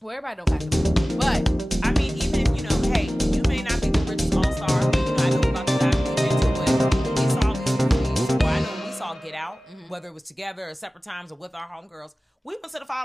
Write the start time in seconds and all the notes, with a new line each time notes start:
0.47 D#2 C3, kick, closed hi-hat, cabasa
0.59 D#3, closed hi-hat, high conga, cabasa
0.72 D#1 F3 A#3 C4 D#4 G4, open hi-hat, high conga, low conga, cabasa
0.85 D#1 G3, closed hi-hat, cabasa
0.96 D#2 F3, kick, snare, closed hi-hat, cabasa
1.09 D#3 F3 A#3 C4 D#4 A#4, closed hi-hat, cabasa
1.21 D#1 C3, open hi-hat, high conga, cabasa
1.34 D#3, closed hi-hat, cabasa
1.46 D#2 F3 A#3 C4 D#4 G4, kick, closed hi-hat, cabasa
1.59 G3, closed hi-hat, cabasa
1.71 D#1 F3, open hi-hat, cabasa
1.84 D#1 D#3 F3 A#3 C4 D#4 G4, closed hi-hat, cabasa
1.96 D#2 C3, kick, snare, closed hi-hat, cabasa
2.09 D#3, closed hi-hat, cabasa
2.20 D#1 F3, open hi-hat, cabasa
2.33 D#1 F3 G3 A#3 C4 D#4 G4, closed hi-hat, cabasa
2.45 D#2 C3, kick, closed hi-hat, low conga, cabasa
2.58 D#3, closed hi-hat, high conga, cabasa
2.70 D#1 F3 A#3 C4 D#4 G4, open hi-hat, high conga, low conga, cabasa
2.83 D#1 G3, closed hi-hat, cabasa
2.95 D#2 F3, kick, snare, closed hi-hat, cabasa
3.08 D#3 F3 A#3 C4 D#4 A#4, closed hi-hat, cabasa
3.19 D#1 C3, open hi-hat, high conga, cabasa
3.33 D#3, closed hi-hat, cabasa
3.44 D#2 F3 A#3 C4 D#4 G4, kick, closed hi-hat, cabasa
3.57 G3, closed hi-hat, cabasa
3.69 D#1 F3, open hi-hat, cabasa
3.82 D#1 D#3 F3 A#3 C4 D#4 G4, closed hi-hat, cabasa
3.94 D#2 C3, kick, snare, closed hi-hat, cabasa
4.07 D#3, closed hi-hat, cabasa
4.19 D#1 F3, open hi-hat, cabasa
4.32 D#1 F3 G3 A#3 C4 D#4 G4, closed hi-hat, cabasa
4.43 C2 C3 G3 A#3 C4 C5 D#5, kick, closed hi-hat, cabasa
4.57 D3, closed hi-hat, high conga, cabasa
4.68 C3 D#3 A#3 C4 D4 G4, open hi-hat, high conga, low conga, cabasa
4.82 C3 G3, closed hi-hat, cabasa
4.93 C2 D#3 C5, kick, snare, closed hi-hat, cabasa
5.06 D3 D#3 A#3 C4 D4 A#4, closed hi-hat, cabasa
5.18 C3, open hi-hat, high conga, cabasa
5.31 D3, closed hi-hat, cabasa
5.42 C2 D#3 A#3 C4 D4 G4 A#4, kick, closed hi-hat, cabasa
5.56 G3, closed hi-hat, cabasa
5.67 C3 D#3 D5, open hi-hat, cabasa
5.80 C3 D3 D#3 A#3 C4 D4 G4, closed hi-hat, cabasa
5.92 C2 C3, kick, snare, closed hi-hat, cabasa
6.05 D3, closed hi-hat, cabasa
6.17 C3 D#3 D#5, open hi-hat, cabasa
6.30 C3 D#3 G3 A#3 C4 D4 G4, closed hi-hat, cabasa
6.42 C2 C3, kick, closed hi-hat, low conga, cabasa
6.55 D3, closed hi-hat, high conga, cabasa
6.66 C3 D3 D#3 A#3 C4 G4, open hi-hat, high conga, low conga, cabasa
6.80 C3 G3, closed hi-hat, cabasa
6.91 C2 D#3, kick, snare, closed hi-hat, cabasa
7.05 D3 D#3 A#3 C4 A#4, closed hi-hat, cabasa
7.16 C3, open hi-hat, high conga, cabasa
7.30 D3, closed hi-hat, cabasa
7.41 C2 D#3 A#3 C4 D4 G4, kick, closed hi-hat, cabasa
7.54 G3, closed hi-hat, cabasa
7.66 C3 D3, open hi-hat, cabasa
7.79 C3 D#3 A#3 C4 D4 G4, closed hi-hat, cabasa
7.91 C2 D#3 A#3 C4 D4 A#4, kick, snare, closed hi-hat, cabasa
8.04 D#3, closed hi-hat, cabasa
8.16 C3, open hi-hat, cabasa
8.29 C3 A#3, closed hi-hat, cabasa
8.39 D#2 C3 F3 G3 A#3 C4 D#4 F4 G4 C5 D#5, kick, crash